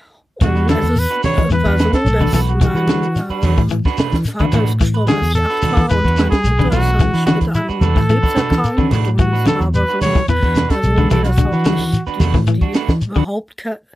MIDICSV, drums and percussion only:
0, 0, Header, 1, 3, 480
1, 0, Start_track
1, 0, Tempo, 547945
1, 370, Time_signature, 4, 2, 24, 8
1, 11604, End_track
2, 0, Start_track
2, 0, Title_t, "Shekere"
2, 364, Note_on_c, 9, 82, 85
2, 451, Note_off_c, 9, 82, 0
2, 487, Note_on_c, 9, 82, 25
2, 575, Note_off_c, 9, 82, 0
2, 603, Note_on_c, 9, 82, 57
2, 691, Note_off_c, 9, 82, 0
2, 727, Note_on_c, 9, 82, 28
2, 814, Note_off_c, 9, 82, 0
2, 838, Note_on_c, 9, 82, 75
2, 926, Note_off_c, 9, 82, 0
2, 961, Note_on_c, 9, 82, 23
2, 1048, Note_off_c, 9, 82, 0
2, 1076, Note_on_c, 9, 82, 65
2, 1164, Note_off_c, 9, 82, 0
2, 1199, Note_on_c, 9, 82, 25
2, 1287, Note_off_c, 9, 82, 0
2, 1314, Note_on_c, 9, 82, 73
2, 1402, Note_off_c, 9, 82, 0
2, 1447, Note_on_c, 9, 82, 25
2, 1535, Note_off_c, 9, 82, 0
2, 1567, Note_on_c, 9, 82, 71
2, 1654, Note_off_c, 9, 82, 0
2, 1693, Note_on_c, 9, 82, 27
2, 1781, Note_off_c, 9, 82, 0
2, 1808, Note_on_c, 9, 82, 70
2, 1896, Note_off_c, 9, 82, 0
2, 1928, Note_on_c, 9, 82, 26
2, 2016, Note_off_c, 9, 82, 0
2, 2047, Note_on_c, 9, 82, 62
2, 2134, Note_off_c, 9, 82, 0
2, 2175, Note_on_c, 9, 82, 27
2, 2262, Note_off_c, 9, 82, 0
2, 2294, Note_on_c, 9, 82, 87
2, 2381, Note_off_c, 9, 82, 0
2, 2415, Note_on_c, 9, 82, 28
2, 2503, Note_off_c, 9, 82, 0
2, 2532, Note_on_c, 9, 82, 58
2, 2619, Note_off_c, 9, 82, 0
2, 2653, Note_on_c, 9, 82, 25
2, 2741, Note_off_c, 9, 82, 0
2, 2766, Note_on_c, 9, 82, 74
2, 2853, Note_off_c, 9, 82, 0
2, 2885, Note_on_c, 9, 82, 23
2, 2973, Note_off_c, 9, 82, 0
2, 2997, Note_on_c, 9, 82, 62
2, 3085, Note_off_c, 9, 82, 0
2, 3125, Note_on_c, 9, 82, 28
2, 3212, Note_off_c, 9, 82, 0
2, 3233, Note_on_c, 9, 82, 72
2, 3321, Note_off_c, 9, 82, 0
2, 3364, Note_on_c, 9, 82, 24
2, 3451, Note_off_c, 9, 82, 0
2, 3479, Note_on_c, 9, 82, 65
2, 3566, Note_off_c, 9, 82, 0
2, 3605, Note_on_c, 9, 82, 28
2, 3693, Note_off_c, 9, 82, 0
2, 3722, Note_on_c, 9, 82, 73
2, 3809, Note_off_c, 9, 82, 0
2, 3845, Note_on_c, 9, 82, 28
2, 3933, Note_off_c, 9, 82, 0
2, 3960, Note_on_c, 9, 82, 65
2, 4047, Note_off_c, 9, 82, 0
2, 4087, Note_on_c, 9, 82, 28
2, 4175, Note_off_c, 9, 82, 0
2, 4210, Note_on_c, 9, 82, 79
2, 4298, Note_off_c, 9, 82, 0
2, 4328, Note_on_c, 9, 82, 26
2, 4416, Note_off_c, 9, 82, 0
2, 4447, Note_on_c, 9, 82, 61
2, 4534, Note_off_c, 9, 82, 0
2, 4572, Note_on_c, 9, 82, 28
2, 4659, Note_off_c, 9, 82, 0
2, 4680, Note_on_c, 9, 82, 71
2, 4768, Note_off_c, 9, 82, 0
2, 4811, Note_on_c, 9, 82, 26
2, 4899, Note_off_c, 9, 82, 0
2, 4921, Note_on_c, 9, 82, 69
2, 5009, Note_off_c, 9, 82, 0
2, 5054, Note_on_c, 9, 82, 23
2, 5142, Note_off_c, 9, 82, 0
2, 5166, Note_on_c, 9, 82, 72
2, 5253, Note_off_c, 9, 82, 0
2, 5296, Note_on_c, 9, 82, 25
2, 5384, Note_off_c, 9, 82, 0
2, 5403, Note_on_c, 9, 82, 63
2, 5491, Note_off_c, 9, 82, 0
2, 5533, Note_on_c, 9, 82, 29
2, 5621, Note_off_c, 9, 82, 0
2, 5643, Note_on_c, 9, 82, 78
2, 5731, Note_off_c, 9, 82, 0
2, 5768, Note_on_c, 9, 82, 27
2, 5856, Note_off_c, 9, 82, 0
2, 5886, Note_on_c, 9, 82, 74
2, 5974, Note_off_c, 9, 82, 0
2, 6009, Note_on_c, 9, 82, 29
2, 6097, Note_off_c, 9, 82, 0
2, 6124, Note_on_c, 9, 82, 76
2, 6212, Note_off_c, 9, 82, 0
2, 6250, Note_on_c, 9, 82, 25
2, 6338, Note_off_c, 9, 82, 0
2, 6369, Note_on_c, 9, 82, 62
2, 6456, Note_off_c, 9, 82, 0
2, 6495, Note_on_c, 9, 82, 27
2, 6583, Note_off_c, 9, 82, 0
2, 6610, Note_on_c, 9, 82, 79
2, 6698, Note_off_c, 9, 82, 0
2, 6739, Note_on_c, 9, 82, 27
2, 6826, Note_off_c, 9, 82, 0
2, 6852, Note_on_c, 9, 82, 64
2, 6940, Note_off_c, 9, 82, 0
2, 6979, Note_on_c, 9, 82, 26
2, 7067, Note_off_c, 9, 82, 0
2, 7091, Note_on_c, 9, 82, 71
2, 7178, Note_off_c, 9, 82, 0
2, 7211, Note_on_c, 9, 82, 24
2, 7299, Note_off_c, 9, 82, 0
2, 7332, Note_on_c, 9, 82, 61
2, 7420, Note_off_c, 9, 82, 0
2, 7461, Note_on_c, 9, 82, 29
2, 7548, Note_off_c, 9, 82, 0
2, 7571, Note_on_c, 9, 82, 74
2, 7659, Note_off_c, 9, 82, 0
2, 7697, Note_on_c, 9, 82, 29
2, 7785, Note_off_c, 9, 82, 0
2, 7820, Note_on_c, 9, 82, 66
2, 7908, Note_off_c, 9, 82, 0
2, 7941, Note_on_c, 9, 82, 29
2, 8029, Note_off_c, 9, 82, 0
2, 8055, Note_on_c, 9, 82, 76
2, 8143, Note_off_c, 9, 82, 0
2, 8185, Note_on_c, 9, 82, 28
2, 8273, Note_off_c, 9, 82, 0
2, 8297, Note_on_c, 9, 82, 68
2, 8384, Note_off_c, 9, 82, 0
2, 8419, Note_on_c, 9, 82, 29
2, 8507, Note_off_c, 9, 82, 0
2, 8535, Note_on_c, 9, 82, 81
2, 8623, Note_off_c, 9, 82, 0
2, 8659, Note_on_c, 9, 82, 26
2, 8747, Note_off_c, 9, 82, 0
2, 8775, Note_on_c, 9, 82, 72
2, 8863, Note_off_c, 9, 82, 0
2, 8902, Note_on_c, 9, 82, 26
2, 8990, Note_off_c, 9, 82, 0
2, 9010, Note_on_c, 9, 82, 79
2, 9098, Note_off_c, 9, 82, 0
2, 9137, Note_on_c, 9, 82, 25
2, 9225, Note_off_c, 9, 82, 0
2, 9245, Note_on_c, 9, 82, 68
2, 9333, Note_off_c, 9, 82, 0
2, 9374, Note_on_c, 9, 82, 29
2, 9462, Note_off_c, 9, 82, 0
2, 9489, Note_on_c, 9, 82, 68
2, 9576, Note_off_c, 9, 82, 0
2, 9613, Note_on_c, 9, 82, 27
2, 9701, Note_off_c, 9, 82, 0
2, 9727, Note_on_c, 9, 82, 65
2, 9814, Note_off_c, 9, 82, 0
2, 9850, Note_on_c, 9, 82, 31
2, 9938, Note_off_c, 9, 82, 0
2, 9967, Note_on_c, 9, 82, 83
2, 10054, Note_off_c, 9, 82, 0
2, 10094, Note_on_c, 9, 82, 29
2, 10182, Note_off_c, 9, 82, 0
2, 10204, Note_on_c, 9, 82, 60
2, 10292, Note_off_c, 9, 82, 0
2, 10329, Note_on_c, 9, 82, 26
2, 10417, Note_off_c, 9, 82, 0
2, 10450, Note_on_c, 9, 82, 78
2, 10537, Note_off_c, 9, 82, 0
2, 10570, Note_on_c, 9, 82, 26
2, 10657, Note_off_c, 9, 82, 0
2, 10693, Note_on_c, 9, 82, 72
2, 10781, Note_off_c, 9, 82, 0
2, 10811, Note_on_c, 9, 82, 28
2, 10899, Note_off_c, 9, 82, 0
2, 10920, Note_on_c, 9, 82, 73
2, 11008, Note_off_c, 9, 82, 0
2, 11048, Note_on_c, 9, 82, 22
2, 11136, Note_off_c, 9, 82, 0
2, 11158, Note_on_c, 9, 82, 70
2, 11246, Note_off_c, 9, 82, 0
2, 11283, Note_on_c, 9, 82, 29
2, 11371, Note_off_c, 9, 82, 0
2, 11403, Note_on_c, 9, 82, 75
2, 11490, Note_off_c, 9, 82, 0
2, 11521, Note_on_c, 9, 82, 28
2, 11604, Note_off_c, 9, 82, 0
2, 11604, End_track
3, 0, Start_track
3, 0, Title_t, "Drums"
3, 357, Note_on_c, 9, 42, 62
3, 361, Note_on_c, 9, 36, 80
3, 365, Note_on_c, 9, 38, 28
3, 366, Note_on_c, 9, 64, 67
3, 445, Note_off_c, 9, 42, 0
3, 449, Note_off_c, 9, 36, 0
3, 453, Note_off_c, 9, 38, 0
3, 454, Note_off_c, 9, 64, 0
3, 603, Note_on_c, 9, 42, 45
3, 606, Note_on_c, 9, 63, 81
3, 611, Note_on_c, 9, 38, 62
3, 691, Note_off_c, 9, 42, 0
3, 694, Note_off_c, 9, 63, 0
3, 698, Note_off_c, 9, 38, 0
3, 842, Note_on_c, 9, 42, 62
3, 930, Note_off_c, 9, 42, 0
3, 1085, Note_on_c, 9, 46, 61
3, 1087, Note_on_c, 9, 63, 72
3, 1087, Note_on_c, 9, 64, 80
3, 1093, Note_on_c, 9, 38, 27
3, 1172, Note_off_c, 9, 46, 0
3, 1175, Note_off_c, 9, 63, 0
3, 1175, Note_off_c, 9, 64, 0
3, 1180, Note_off_c, 9, 38, 0
3, 1208, Note_on_c, 9, 36, 67
3, 1211, Note_on_c, 9, 63, 61
3, 1295, Note_off_c, 9, 36, 0
3, 1299, Note_off_c, 9, 63, 0
3, 1329, Note_on_c, 9, 42, 61
3, 1337, Note_on_c, 9, 38, 28
3, 1417, Note_off_c, 9, 42, 0
3, 1424, Note_off_c, 9, 38, 0
3, 1448, Note_on_c, 9, 36, 57
3, 1536, Note_off_c, 9, 36, 0
3, 1569, Note_on_c, 9, 42, 49
3, 1577, Note_on_c, 9, 38, 67
3, 1656, Note_off_c, 9, 42, 0
3, 1664, Note_off_c, 9, 38, 0
3, 1689, Note_on_c, 9, 36, 59
3, 1693, Note_on_c, 9, 42, 45
3, 1701, Note_on_c, 9, 38, 65
3, 1777, Note_off_c, 9, 36, 0
3, 1781, Note_off_c, 9, 42, 0
3, 1789, Note_off_c, 9, 38, 0
3, 1807, Note_on_c, 9, 42, 68
3, 1895, Note_off_c, 9, 42, 0
3, 1926, Note_on_c, 9, 63, 65
3, 1928, Note_on_c, 9, 36, 50
3, 2013, Note_off_c, 9, 63, 0
3, 2016, Note_off_c, 9, 36, 0
3, 2040, Note_on_c, 9, 63, 81
3, 2040, Note_on_c, 9, 64, 75
3, 2048, Note_on_c, 9, 42, 53
3, 2128, Note_off_c, 9, 63, 0
3, 2128, Note_off_c, 9, 64, 0
3, 2136, Note_off_c, 9, 42, 0
3, 2166, Note_on_c, 9, 42, 47
3, 2253, Note_off_c, 9, 42, 0
3, 2286, Note_on_c, 9, 36, 83
3, 2288, Note_on_c, 9, 42, 67
3, 2289, Note_on_c, 9, 64, 64
3, 2374, Note_off_c, 9, 36, 0
3, 2376, Note_off_c, 9, 42, 0
3, 2377, Note_off_c, 9, 64, 0
3, 2518, Note_on_c, 9, 63, 77
3, 2524, Note_on_c, 9, 42, 47
3, 2532, Note_on_c, 9, 38, 64
3, 2606, Note_off_c, 9, 63, 0
3, 2612, Note_off_c, 9, 42, 0
3, 2620, Note_off_c, 9, 38, 0
3, 2655, Note_on_c, 9, 42, 46
3, 2742, Note_off_c, 9, 42, 0
3, 2775, Note_on_c, 9, 42, 56
3, 2783, Note_on_c, 9, 38, 24
3, 2862, Note_off_c, 9, 42, 0
3, 2870, Note_off_c, 9, 38, 0
3, 3005, Note_on_c, 9, 63, 68
3, 3005, Note_on_c, 9, 64, 67
3, 3009, Note_on_c, 9, 46, 66
3, 3093, Note_off_c, 9, 63, 0
3, 3093, Note_off_c, 9, 64, 0
3, 3097, Note_off_c, 9, 46, 0
3, 3133, Note_on_c, 9, 36, 70
3, 3221, Note_off_c, 9, 36, 0
3, 3257, Note_on_c, 9, 42, 64
3, 3344, Note_off_c, 9, 42, 0
3, 3374, Note_on_c, 9, 36, 59
3, 3386, Note_on_c, 9, 38, 27
3, 3462, Note_off_c, 9, 36, 0
3, 3474, Note_off_c, 9, 38, 0
3, 3487, Note_on_c, 9, 64, 67
3, 3494, Note_on_c, 9, 42, 46
3, 3502, Note_on_c, 9, 38, 73
3, 3574, Note_off_c, 9, 64, 0
3, 3581, Note_off_c, 9, 42, 0
3, 3589, Note_off_c, 9, 38, 0
3, 3614, Note_on_c, 9, 36, 57
3, 3626, Note_on_c, 9, 38, 56
3, 3702, Note_off_c, 9, 36, 0
3, 3714, Note_off_c, 9, 38, 0
3, 3740, Note_on_c, 9, 42, 62
3, 3748, Note_on_c, 9, 38, 26
3, 3828, Note_off_c, 9, 42, 0
3, 3835, Note_off_c, 9, 38, 0
3, 3853, Note_on_c, 9, 63, 65
3, 3855, Note_on_c, 9, 36, 54
3, 3941, Note_off_c, 9, 63, 0
3, 3942, Note_off_c, 9, 36, 0
3, 3969, Note_on_c, 9, 63, 87
3, 3969, Note_on_c, 9, 64, 70
3, 3976, Note_on_c, 9, 42, 49
3, 4057, Note_off_c, 9, 63, 0
3, 4057, Note_off_c, 9, 64, 0
3, 4064, Note_off_c, 9, 42, 0
3, 4100, Note_on_c, 9, 42, 43
3, 4188, Note_off_c, 9, 42, 0
3, 4211, Note_on_c, 9, 36, 84
3, 4212, Note_on_c, 9, 42, 59
3, 4299, Note_off_c, 9, 36, 0
3, 4300, Note_off_c, 9, 42, 0
3, 4443, Note_on_c, 9, 63, 75
3, 4455, Note_on_c, 9, 42, 42
3, 4463, Note_on_c, 9, 38, 64
3, 4530, Note_off_c, 9, 63, 0
3, 4543, Note_off_c, 9, 42, 0
3, 4551, Note_off_c, 9, 38, 0
3, 4694, Note_on_c, 9, 42, 64
3, 4781, Note_off_c, 9, 42, 0
3, 4929, Note_on_c, 9, 63, 73
3, 4929, Note_on_c, 9, 64, 80
3, 4937, Note_on_c, 9, 46, 61
3, 5016, Note_off_c, 9, 63, 0
3, 5016, Note_off_c, 9, 64, 0
3, 5024, Note_off_c, 9, 46, 0
3, 5052, Note_on_c, 9, 63, 63
3, 5054, Note_on_c, 9, 36, 73
3, 5139, Note_off_c, 9, 63, 0
3, 5142, Note_off_c, 9, 36, 0
3, 5173, Note_on_c, 9, 42, 59
3, 5261, Note_off_c, 9, 42, 0
3, 5296, Note_on_c, 9, 36, 59
3, 5383, Note_off_c, 9, 36, 0
3, 5415, Note_on_c, 9, 42, 53
3, 5423, Note_on_c, 9, 38, 69
3, 5503, Note_off_c, 9, 42, 0
3, 5511, Note_off_c, 9, 38, 0
3, 5535, Note_on_c, 9, 36, 64
3, 5537, Note_on_c, 9, 42, 43
3, 5545, Note_on_c, 9, 38, 63
3, 5623, Note_off_c, 9, 36, 0
3, 5625, Note_off_c, 9, 42, 0
3, 5632, Note_off_c, 9, 38, 0
3, 5659, Note_on_c, 9, 42, 72
3, 5747, Note_off_c, 9, 42, 0
3, 5772, Note_on_c, 9, 63, 63
3, 5775, Note_on_c, 9, 36, 63
3, 5860, Note_off_c, 9, 63, 0
3, 5862, Note_off_c, 9, 36, 0
3, 5887, Note_on_c, 9, 63, 84
3, 5887, Note_on_c, 9, 64, 75
3, 5893, Note_on_c, 9, 42, 50
3, 5975, Note_off_c, 9, 63, 0
3, 5975, Note_off_c, 9, 64, 0
3, 5980, Note_off_c, 9, 42, 0
3, 6018, Note_on_c, 9, 42, 51
3, 6105, Note_off_c, 9, 42, 0
3, 6129, Note_on_c, 9, 64, 64
3, 6130, Note_on_c, 9, 36, 85
3, 6132, Note_on_c, 9, 42, 62
3, 6140, Note_on_c, 9, 38, 28
3, 6217, Note_off_c, 9, 64, 0
3, 6218, Note_off_c, 9, 36, 0
3, 6220, Note_off_c, 9, 42, 0
3, 6228, Note_off_c, 9, 38, 0
3, 6366, Note_on_c, 9, 63, 86
3, 6370, Note_on_c, 9, 42, 50
3, 6378, Note_on_c, 9, 38, 69
3, 6454, Note_off_c, 9, 63, 0
3, 6458, Note_off_c, 9, 42, 0
3, 6466, Note_off_c, 9, 38, 0
3, 6491, Note_on_c, 9, 42, 47
3, 6493, Note_on_c, 9, 36, 59
3, 6578, Note_off_c, 9, 42, 0
3, 6581, Note_off_c, 9, 36, 0
3, 6611, Note_on_c, 9, 42, 59
3, 6698, Note_off_c, 9, 42, 0
3, 6843, Note_on_c, 9, 63, 71
3, 6843, Note_on_c, 9, 64, 69
3, 6848, Note_on_c, 9, 42, 45
3, 6931, Note_off_c, 9, 63, 0
3, 6931, Note_off_c, 9, 64, 0
3, 6936, Note_off_c, 9, 42, 0
3, 6972, Note_on_c, 9, 36, 70
3, 6972, Note_on_c, 9, 63, 68
3, 7060, Note_off_c, 9, 36, 0
3, 7060, Note_off_c, 9, 63, 0
3, 7090, Note_on_c, 9, 42, 64
3, 7177, Note_off_c, 9, 42, 0
3, 7213, Note_on_c, 9, 36, 57
3, 7301, Note_off_c, 9, 36, 0
3, 7326, Note_on_c, 9, 42, 49
3, 7327, Note_on_c, 9, 64, 69
3, 7334, Note_on_c, 9, 38, 66
3, 7414, Note_off_c, 9, 42, 0
3, 7414, Note_off_c, 9, 64, 0
3, 7422, Note_off_c, 9, 38, 0
3, 7453, Note_on_c, 9, 36, 57
3, 7461, Note_on_c, 9, 38, 62
3, 7540, Note_off_c, 9, 36, 0
3, 7549, Note_off_c, 9, 38, 0
3, 7568, Note_on_c, 9, 42, 63
3, 7655, Note_off_c, 9, 42, 0
3, 7689, Note_on_c, 9, 63, 70
3, 7692, Note_on_c, 9, 36, 57
3, 7777, Note_off_c, 9, 63, 0
3, 7780, Note_off_c, 9, 36, 0
3, 7806, Note_on_c, 9, 63, 83
3, 7806, Note_on_c, 9, 64, 70
3, 7810, Note_on_c, 9, 46, 63
3, 7894, Note_off_c, 9, 63, 0
3, 7894, Note_off_c, 9, 64, 0
3, 7898, Note_off_c, 9, 46, 0
3, 7931, Note_on_c, 9, 42, 45
3, 8018, Note_off_c, 9, 42, 0
3, 8046, Note_on_c, 9, 42, 62
3, 8050, Note_on_c, 9, 36, 79
3, 8134, Note_off_c, 9, 42, 0
3, 8137, Note_off_c, 9, 36, 0
3, 8284, Note_on_c, 9, 63, 81
3, 8289, Note_on_c, 9, 42, 46
3, 8297, Note_on_c, 9, 38, 64
3, 8371, Note_off_c, 9, 63, 0
3, 8377, Note_off_c, 9, 42, 0
3, 8385, Note_off_c, 9, 38, 0
3, 8533, Note_on_c, 9, 42, 54
3, 8620, Note_off_c, 9, 42, 0
3, 8771, Note_on_c, 9, 46, 64
3, 8773, Note_on_c, 9, 63, 78
3, 8773, Note_on_c, 9, 64, 68
3, 8859, Note_off_c, 9, 46, 0
3, 8861, Note_off_c, 9, 63, 0
3, 8861, Note_off_c, 9, 64, 0
3, 8893, Note_on_c, 9, 36, 72
3, 8981, Note_off_c, 9, 36, 0
3, 9009, Note_on_c, 9, 42, 70
3, 9096, Note_off_c, 9, 42, 0
3, 9133, Note_on_c, 9, 36, 63
3, 9221, Note_off_c, 9, 36, 0
3, 9252, Note_on_c, 9, 64, 68
3, 9253, Note_on_c, 9, 42, 54
3, 9261, Note_on_c, 9, 38, 61
3, 9339, Note_off_c, 9, 64, 0
3, 9340, Note_off_c, 9, 42, 0
3, 9348, Note_off_c, 9, 38, 0
3, 9373, Note_on_c, 9, 36, 57
3, 9375, Note_on_c, 9, 42, 45
3, 9383, Note_on_c, 9, 38, 59
3, 9461, Note_off_c, 9, 36, 0
3, 9462, Note_off_c, 9, 42, 0
3, 9470, Note_off_c, 9, 38, 0
3, 9491, Note_on_c, 9, 42, 68
3, 9579, Note_off_c, 9, 42, 0
3, 9614, Note_on_c, 9, 36, 60
3, 9614, Note_on_c, 9, 63, 67
3, 9702, Note_off_c, 9, 36, 0
3, 9702, Note_off_c, 9, 63, 0
3, 9732, Note_on_c, 9, 42, 55
3, 9735, Note_on_c, 9, 63, 81
3, 9735, Note_on_c, 9, 64, 81
3, 9820, Note_off_c, 9, 42, 0
3, 9822, Note_off_c, 9, 63, 0
3, 9822, Note_off_c, 9, 64, 0
3, 9850, Note_on_c, 9, 42, 54
3, 9858, Note_on_c, 9, 38, 30
3, 9938, Note_off_c, 9, 42, 0
3, 9946, Note_off_c, 9, 38, 0
3, 9963, Note_on_c, 9, 42, 70
3, 9967, Note_on_c, 9, 36, 90
3, 10051, Note_off_c, 9, 42, 0
3, 10055, Note_off_c, 9, 36, 0
3, 10208, Note_on_c, 9, 42, 51
3, 10212, Note_on_c, 9, 63, 86
3, 10215, Note_on_c, 9, 38, 64
3, 10295, Note_off_c, 9, 42, 0
3, 10299, Note_off_c, 9, 63, 0
3, 10303, Note_off_c, 9, 38, 0
3, 10329, Note_on_c, 9, 42, 52
3, 10330, Note_on_c, 9, 63, 70
3, 10337, Note_on_c, 9, 38, 24
3, 10417, Note_off_c, 9, 42, 0
3, 10418, Note_off_c, 9, 63, 0
3, 10425, Note_off_c, 9, 38, 0
3, 10445, Note_on_c, 9, 42, 59
3, 10533, Note_off_c, 9, 42, 0
3, 10685, Note_on_c, 9, 46, 59
3, 10687, Note_on_c, 9, 63, 79
3, 10687, Note_on_c, 9, 64, 73
3, 10773, Note_off_c, 9, 46, 0
3, 10775, Note_off_c, 9, 63, 0
3, 10775, Note_off_c, 9, 64, 0
3, 10810, Note_on_c, 9, 36, 72
3, 10810, Note_on_c, 9, 63, 72
3, 10816, Note_on_c, 9, 38, 31
3, 10897, Note_off_c, 9, 36, 0
3, 10898, Note_off_c, 9, 63, 0
3, 10904, Note_off_c, 9, 38, 0
3, 10924, Note_on_c, 9, 42, 68
3, 11012, Note_off_c, 9, 42, 0
3, 11049, Note_on_c, 9, 36, 62
3, 11136, Note_off_c, 9, 36, 0
3, 11163, Note_on_c, 9, 42, 56
3, 11171, Note_on_c, 9, 38, 70
3, 11250, Note_off_c, 9, 42, 0
3, 11258, Note_off_c, 9, 38, 0
3, 11288, Note_on_c, 9, 36, 64
3, 11293, Note_on_c, 9, 38, 63
3, 11375, Note_off_c, 9, 36, 0
3, 11381, Note_off_c, 9, 38, 0
3, 11400, Note_on_c, 9, 42, 67
3, 11488, Note_off_c, 9, 42, 0
3, 11528, Note_on_c, 9, 36, 59
3, 11531, Note_on_c, 9, 63, 66
3, 11604, Note_off_c, 9, 36, 0
3, 11604, Note_off_c, 9, 63, 0
3, 11604, End_track
0, 0, End_of_file